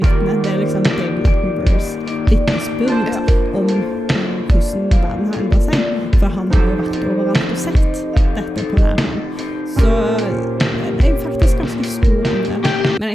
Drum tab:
HH |x-x-x-x-x-xxx-x-|x-x-x-x-x-xxx-x-|x-x-x-x-x-xxx-x-|x-x-x-x-x-xxxxx-|
SD |----o-------o---|----o-------o---|----o-------o---|----o----o--o-oo|
BD |o-----o-o--o----|o-----o-o--o--o-|o-----o-o--o----|o-----o-o--o----|